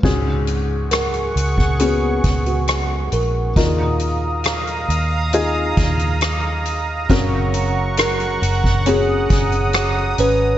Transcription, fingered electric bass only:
X:1
M:4/4
L:1/8
Q:1/4=68
K:C#mix
V:1 name="Fingered electric bass" clef=bass
C,,3 C,,2 C,,2 A,,, | D,,3 D,,2 D,,3 | F,,,3 F,,,2 F,,,2 G,,, |]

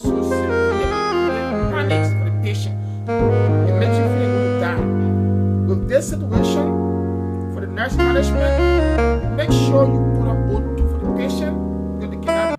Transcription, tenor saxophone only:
X:1
M:4/4
L:1/16
Q:"Swing" 1/4=76
K:Fm
V:1 name="Tenor saxophone"
z c B G A F C A, G, E, z4 z B, | _C E, _G, B, C4 z8 | z8 F A, D F E B, z2 | z12 z2 =E =D |]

